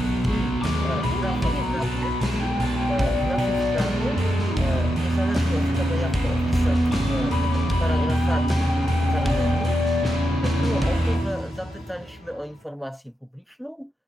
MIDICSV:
0, 0, Header, 1, 5, 480
1, 0, Start_track
1, 0, Tempo, 781250
1, 884, Time_signature, 4, 2, 24, 8
1, 7767, End_track
2, 0, Start_track
2, 0, Title_t, "Lead electric guitar"
2, 0, Program_c, 0, 29
2, 380, Note_on_c, 0, 86, 97
2, 624, Note_off_c, 0, 86, 0
2, 635, Note_on_c, 0, 83, 85
2, 750, Note_off_c, 0, 83, 0
2, 750, Note_on_c, 0, 86, 78
2, 879, Note_off_c, 0, 86, 0
2, 879, Note_on_c, 0, 83, 92
2, 988, Note_off_c, 0, 83, 0
2, 991, Note_on_c, 0, 82, 93
2, 1114, Note_off_c, 0, 82, 0
2, 1130, Note_on_c, 0, 81, 89
2, 1244, Note_off_c, 0, 81, 0
2, 1244, Note_on_c, 0, 83, 86
2, 1355, Note_off_c, 0, 83, 0
2, 1358, Note_on_c, 0, 81, 93
2, 1474, Note_on_c, 0, 79, 79
2, 1478, Note_off_c, 0, 81, 0
2, 1596, Note_off_c, 0, 79, 0
2, 1613, Note_on_c, 0, 81, 77
2, 1716, Note_on_c, 0, 79, 91
2, 1726, Note_off_c, 0, 81, 0
2, 1838, Note_off_c, 0, 79, 0
2, 1848, Note_on_c, 0, 74, 93
2, 1964, Note_off_c, 0, 74, 0
2, 1967, Note_on_c, 0, 79, 89
2, 2084, Note_off_c, 0, 79, 0
2, 2086, Note_on_c, 0, 74, 79
2, 2320, Note_off_c, 0, 74, 0
2, 2325, Note_on_c, 0, 69, 105
2, 2792, Note_off_c, 0, 69, 0
2, 4253, Note_on_c, 0, 86, 101
2, 4484, Note_off_c, 0, 86, 0
2, 4500, Note_on_c, 0, 83, 88
2, 4624, Note_off_c, 0, 83, 0
2, 4624, Note_on_c, 0, 86, 80
2, 4739, Note_off_c, 0, 86, 0
2, 4739, Note_on_c, 0, 83, 83
2, 4851, Note_off_c, 0, 83, 0
2, 4858, Note_on_c, 0, 83, 89
2, 4970, Note_off_c, 0, 83, 0
2, 4977, Note_on_c, 0, 79, 86
2, 5090, Note_off_c, 0, 79, 0
2, 5103, Note_on_c, 0, 83, 81
2, 5212, Note_off_c, 0, 83, 0
2, 5214, Note_on_c, 0, 79, 89
2, 5328, Note_off_c, 0, 79, 0
2, 5339, Note_on_c, 0, 79, 84
2, 5446, Note_off_c, 0, 79, 0
2, 5454, Note_on_c, 0, 79, 98
2, 5568, Note_off_c, 0, 79, 0
2, 5581, Note_on_c, 0, 79, 87
2, 5691, Note_off_c, 0, 79, 0
2, 5699, Note_on_c, 0, 74, 91
2, 5810, Note_off_c, 0, 74, 0
2, 5819, Note_on_c, 0, 79, 76
2, 5930, Note_off_c, 0, 79, 0
2, 5934, Note_on_c, 0, 74, 80
2, 6164, Note_off_c, 0, 74, 0
2, 6164, Note_on_c, 0, 64, 99
2, 6631, Note_off_c, 0, 64, 0
2, 6650, Note_on_c, 0, 64, 83
2, 6871, Note_off_c, 0, 64, 0
2, 7767, End_track
3, 0, Start_track
3, 0, Title_t, "Overdriven electric guitar"
3, 0, Program_c, 1, 29
3, 0, Note_on_c, 1, 47, 78
3, 0, Note_on_c, 1, 54, 78
3, 134, Note_off_c, 1, 47, 0
3, 137, Note_off_c, 1, 54, 0
3, 163, Note_on_c, 1, 47, 78
3, 166, Note_on_c, 1, 54, 82
3, 379, Note_off_c, 1, 47, 0
3, 380, Note_off_c, 1, 54, 0
3, 395, Note_on_c, 1, 47, 79
3, 396, Note_on_c, 1, 56, 84
3, 615, Note_off_c, 1, 47, 0
3, 616, Note_off_c, 1, 56, 0
3, 635, Note_on_c, 1, 47, 77
3, 636, Note_on_c, 1, 56, 87
3, 856, Note_off_c, 1, 47, 0
3, 856, Note_off_c, 1, 56, 0
3, 875, Note_on_c, 1, 47, 79
3, 881, Note_on_c, 1, 54, 94
3, 1096, Note_off_c, 1, 47, 0
3, 1099, Note_off_c, 1, 54, 0
3, 1114, Note_on_c, 1, 47, 75
3, 1121, Note_on_c, 1, 54, 80
3, 1336, Note_off_c, 1, 47, 0
3, 1339, Note_off_c, 1, 54, 0
3, 1360, Note_on_c, 1, 47, 81
3, 1365, Note_on_c, 1, 56, 92
3, 1579, Note_off_c, 1, 47, 0
3, 1581, Note_off_c, 1, 56, 0
3, 1598, Note_on_c, 1, 47, 77
3, 1599, Note_on_c, 1, 56, 84
3, 1818, Note_off_c, 1, 47, 0
3, 1819, Note_off_c, 1, 56, 0
3, 1831, Note_on_c, 1, 47, 82
3, 1833, Note_on_c, 1, 54, 83
3, 2055, Note_off_c, 1, 47, 0
3, 2056, Note_off_c, 1, 54, 0
3, 2074, Note_on_c, 1, 47, 80
3, 2079, Note_on_c, 1, 54, 83
3, 2297, Note_off_c, 1, 47, 0
3, 2300, Note_off_c, 1, 54, 0
3, 2321, Note_on_c, 1, 47, 77
3, 2327, Note_on_c, 1, 56, 92
3, 2540, Note_off_c, 1, 47, 0
3, 2544, Note_off_c, 1, 56, 0
3, 2560, Note_on_c, 1, 47, 73
3, 2561, Note_on_c, 1, 56, 81
3, 2780, Note_off_c, 1, 47, 0
3, 2781, Note_off_c, 1, 56, 0
3, 2805, Note_on_c, 1, 40, 93
3, 2813, Note_on_c, 1, 47, 101
3, 3023, Note_off_c, 1, 40, 0
3, 3027, Note_off_c, 1, 47, 0
3, 3044, Note_on_c, 1, 40, 73
3, 3049, Note_on_c, 1, 47, 84
3, 3263, Note_off_c, 1, 40, 0
3, 3265, Note_off_c, 1, 47, 0
3, 3286, Note_on_c, 1, 40, 86
3, 3288, Note_on_c, 1, 49, 82
3, 3504, Note_off_c, 1, 40, 0
3, 3505, Note_off_c, 1, 49, 0
3, 3528, Note_on_c, 1, 40, 65
3, 3532, Note_on_c, 1, 49, 82
3, 3745, Note_off_c, 1, 40, 0
3, 3746, Note_off_c, 1, 49, 0
3, 3773, Note_on_c, 1, 40, 82
3, 3774, Note_on_c, 1, 47, 88
3, 3987, Note_off_c, 1, 40, 0
3, 3988, Note_off_c, 1, 47, 0
3, 4014, Note_on_c, 1, 40, 79
3, 4017, Note_on_c, 1, 47, 83
3, 4228, Note_off_c, 1, 40, 0
3, 4229, Note_off_c, 1, 47, 0
3, 4251, Note_on_c, 1, 40, 78
3, 4255, Note_on_c, 1, 49, 83
3, 4466, Note_off_c, 1, 40, 0
3, 4468, Note_off_c, 1, 49, 0
3, 4491, Note_on_c, 1, 40, 74
3, 4492, Note_on_c, 1, 49, 83
3, 4706, Note_off_c, 1, 40, 0
3, 4707, Note_off_c, 1, 49, 0
3, 4730, Note_on_c, 1, 40, 80
3, 4734, Note_on_c, 1, 47, 97
3, 4945, Note_off_c, 1, 40, 0
3, 4948, Note_off_c, 1, 47, 0
3, 4969, Note_on_c, 1, 40, 72
3, 4973, Note_on_c, 1, 47, 77
3, 5185, Note_off_c, 1, 40, 0
3, 5187, Note_off_c, 1, 47, 0
3, 5219, Note_on_c, 1, 40, 77
3, 5221, Note_on_c, 1, 49, 93
3, 5430, Note_off_c, 1, 40, 0
3, 5431, Note_off_c, 1, 49, 0
3, 5452, Note_on_c, 1, 40, 75
3, 5454, Note_on_c, 1, 49, 77
3, 5666, Note_off_c, 1, 40, 0
3, 5667, Note_off_c, 1, 49, 0
3, 5684, Note_on_c, 1, 40, 81
3, 5687, Note_on_c, 1, 47, 84
3, 5902, Note_off_c, 1, 40, 0
3, 5904, Note_off_c, 1, 47, 0
3, 5925, Note_on_c, 1, 40, 78
3, 5929, Note_on_c, 1, 47, 85
3, 6142, Note_off_c, 1, 40, 0
3, 6144, Note_off_c, 1, 47, 0
3, 6164, Note_on_c, 1, 40, 84
3, 6166, Note_on_c, 1, 49, 92
3, 6382, Note_off_c, 1, 40, 0
3, 6383, Note_off_c, 1, 49, 0
3, 6408, Note_on_c, 1, 40, 78
3, 6414, Note_on_c, 1, 49, 74
3, 6624, Note_off_c, 1, 40, 0
3, 6627, Note_off_c, 1, 49, 0
3, 6641, Note_on_c, 1, 40, 85
3, 6647, Note_on_c, 1, 47, 99
3, 6652, Note_on_c, 1, 52, 99
3, 6836, Note_off_c, 1, 40, 0
3, 6839, Note_off_c, 1, 47, 0
3, 6841, Note_off_c, 1, 52, 0
3, 7767, End_track
4, 0, Start_track
4, 0, Title_t, "Picked electric bass"
4, 0, Program_c, 2, 34
4, 0, Note_on_c, 2, 35, 84
4, 100, Note_off_c, 2, 35, 0
4, 149, Note_on_c, 2, 35, 93
4, 338, Note_off_c, 2, 35, 0
4, 396, Note_on_c, 2, 39, 89
4, 583, Note_off_c, 2, 39, 0
4, 644, Note_on_c, 2, 35, 80
4, 828, Note_off_c, 2, 35, 0
4, 879, Note_on_c, 2, 35, 94
4, 1065, Note_off_c, 2, 35, 0
4, 1122, Note_on_c, 2, 35, 76
4, 1307, Note_off_c, 2, 35, 0
4, 1359, Note_on_c, 2, 35, 85
4, 1545, Note_off_c, 2, 35, 0
4, 1595, Note_on_c, 2, 35, 86
4, 1783, Note_off_c, 2, 35, 0
4, 1842, Note_on_c, 2, 35, 91
4, 2028, Note_off_c, 2, 35, 0
4, 2073, Note_on_c, 2, 35, 88
4, 2263, Note_off_c, 2, 35, 0
4, 2325, Note_on_c, 2, 35, 93
4, 2510, Note_off_c, 2, 35, 0
4, 2557, Note_on_c, 2, 42, 87
4, 2745, Note_off_c, 2, 42, 0
4, 2807, Note_on_c, 2, 28, 90
4, 2991, Note_off_c, 2, 28, 0
4, 3053, Note_on_c, 2, 40, 81
4, 3235, Note_off_c, 2, 40, 0
4, 3294, Note_on_c, 2, 28, 91
4, 3476, Note_off_c, 2, 28, 0
4, 3533, Note_on_c, 2, 28, 86
4, 3715, Note_off_c, 2, 28, 0
4, 3772, Note_on_c, 2, 28, 91
4, 3955, Note_off_c, 2, 28, 0
4, 4008, Note_on_c, 2, 28, 92
4, 4192, Note_off_c, 2, 28, 0
4, 4261, Note_on_c, 2, 32, 92
4, 4440, Note_off_c, 2, 32, 0
4, 4493, Note_on_c, 2, 28, 88
4, 4675, Note_off_c, 2, 28, 0
4, 4729, Note_on_c, 2, 28, 94
4, 4913, Note_off_c, 2, 28, 0
4, 4972, Note_on_c, 2, 28, 81
4, 5154, Note_off_c, 2, 28, 0
4, 5206, Note_on_c, 2, 28, 91
4, 5391, Note_off_c, 2, 28, 0
4, 5456, Note_on_c, 2, 28, 86
4, 5637, Note_off_c, 2, 28, 0
4, 5687, Note_on_c, 2, 28, 91
4, 5871, Note_off_c, 2, 28, 0
4, 5926, Note_on_c, 2, 28, 85
4, 6110, Note_off_c, 2, 28, 0
4, 6163, Note_on_c, 2, 28, 89
4, 6348, Note_off_c, 2, 28, 0
4, 6410, Note_on_c, 2, 28, 88
4, 6593, Note_off_c, 2, 28, 0
4, 6646, Note_on_c, 2, 28, 91
4, 6869, Note_off_c, 2, 28, 0
4, 7767, End_track
5, 0, Start_track
5, 0, Title_t, "Drums"
5, 149, Note_on_c, 9, 46, 49
5, 152, Note_on_c, 9, 36, 76
5, 211, Note_off_c, 9, 46, 0
5, 214, Note_off_c, 9, 36, 0
5, 391, Note_on_c, 9, 46, 80
5, 402, Note_on_c, 9, 38, 118
5, 452, Note_off_c, 9, 46, 0
5, 463, Note_off_c, 9, 38, 0
5, 635, Note_on_c, 9, 46, 59
5, 697, Note_off_c, 9, 46, 0
5, 874, Note_on_c, 9, 36, 101
5, 876, Note_on_c, 9, 46, 72
5, 936, Note_off_c, 9, 36, 0
5, 937, Note_off_c, 9, 46, 0
5, 1119, Note_on_c, 9, 46, 56
5, 1181, Note_off_c, 9, 46, 0
5, 1361, Note_on_c, 9, 46, 77
5, 1372, Note_on_c, 9, 38, 108
5, 1422, Note_off_c, 9, 46, 0
5, 1433, Note_off_c, 9, 38, 0
5, 1598, Note_on_c, 9, 46, 61
5, 1659, Note_off_c, 9, 46, 0
5, 1839, Note_on_c, 9, 36, 108
5, 1840, Note_on_c, 9, 46, 81
5, 1900, Note_off_c, 9, 36, 0
5, 1902, Note_off_c, 9, 46, 0
5, 2080, Note_on_c, 9, 46, 55
5, 2141, Note_off_c, 9, 46, 0
5, 2210, Note_on_c, 9, 38, 30
5, 2272, Note_off_c, 9, 38, 0
5, 2323, Note_on_c, 9, 46, 81
5, 2334, Note_on_c, 9, 38, 113
5, 2384, Note_off_c, 9, 46, 0
5, 2396, Note_off_c, 9, 38, 0
5, 2566, Note_on_c, 9, 46, 55
5, 2628, Note_off_c, 9, 46, 0
5, 2698, Note_on_c, 9, 38, 32
5, 2759, Note_off_c, 9, 38, 0
5, 2807, Note_on_c, 9, 36, 97
5, 2807, Note_on_c, 9, 46, 68
5, 2868, Note_off_c, 9, 36, 0
5, 2869, Note_off_c, 9, 46, 0
5, 3048, Note_on_c, 9, 46, 53
5, 3109, Note_off_c, 9, 46, 0
5, 3284, Note_on_c, 9, 46, 77
5, 3295, Note_on_c, 9, 38, 111
5, 3345, Note_off_c, 9, 46, 0
5, 3356, Note_off_c, 9, 38, 0
5, 3530, Note_on_c, 9, 46, 56
5, 3591, Note_off_c, 9, 46, 0
5, 3771, Note_on_c, 9, 36, 108
5, 3771, Note_on_c, 9, 46, 78
5, 3833, Note_off_c, 9, 36, 0
5, 3833, Note_off_c, 9, 46, 0
5, 4012, Note_on_c, 9, 36, 72
5, 4014, Note_on_c, 9, 46, 53
5, 4073, Note_off_c, 9, 36, 0
5, 4075, Note_off_c, 9, 46, 0
5, 4144, Note_on_c, 9, 38, 31
5, 4206, Note_off_c, 9, 38, 0
5, 4252, Note_on_c, 9, 46, 77
5, 4263, Note_on_c, 9, 38, 116
5, 4313, Note_off_c, 9, 46, 0
5, 4324, Note_off_c, 9, 38, 0
5, 4492, Note_on_c, 9, 46, 55
5, 4554, Note_off_c, 9, 46, 0
5, 4624, Note_on_c, 9, 38, 31
5, 4686, Note_off_c, 9, 38, 0
5, 4729, Note_on_c, 9, 46, 72
5, 4731, Note_on_c, 9, 36, 96
5, 4790, Note_off_c, 9, 46, 0
5, 4792, Note_off_c, 9, 36, 0
5, 4975, Note_on_c, 9, 46, 54
5, 5036, Note_off_c, 9, 46, 0
5, 5212, Note_on_c, 9, 46, 78
5, 5223, Note_on_c, 9, 38, 112
5, 5274, Note_off_c, 9, 46, 0
5, 5285, Note_off_c, 9, 38, 0
5, 5455, Note_on_c, 9, 46, 63
5, 5516, Note_off_c, 9, 46, 0
5, 5688, Note_on_c, 9, 36, 116
5, 5689, Note_on_c, 9, 46, 81
5, 5750, Note_off_c, 9, 36, 0
5, 5750, Note_off_c, 9, 46, 0
5, 5927, Note_on_c, 9, 46, 61
5, 5989, Note_off_c, 9, 46, 0
5, 6057, Note_on_c, 9, 38, 32
5, 6118, Note_off_c, 9, 38, 0
5, 6174, Note_on_c, 9, 38, 63
5, 6235, Note_off_c, 9, 38, 0
5, 6416, Note_on_c, 9, 38, 86
5, 6477, Note_off_c, 9, 38, 0
5, 6534, Note_on_c, 9, 38, 87
5, 6595, Note_off_c, 9, 38, 0
5, 6646, Note_on_c, 9, 36, 94
5, 6648, Note_on_c, 9, 43, 87
5, 6648, Note_on_c, 9, 46, 71
5, 6708, Note_off_c, 9, 36, 0
5, 6710, Note_off_c, 9, 43, 0
5, 6710, Note_off_c, 9, 46, 0
5, 7767, End_track
0, 0, End_of_file